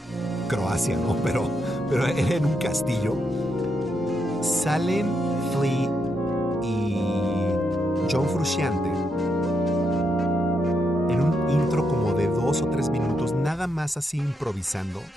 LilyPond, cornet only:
\new Staff \with { instrumentName = "Cornet" } { \time 3/4 \key bes \minor \tempo 4 = 80 f'2 des''4 | c''4. bes'8 a'4 | f'2 des''8 r8 | c''4. bes'8 aes'4 |
\key ees \minor bes'8 d''8 f''4 d''8 ees''8 | des''8 ces''8 bes'4 aes'8 bes'8 | }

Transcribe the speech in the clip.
Croacia, ¿no? Pero, pero era en un castillo. Salen Flea y John Frusciante en un intro como de dos o tres minutos, nada más así improvisando.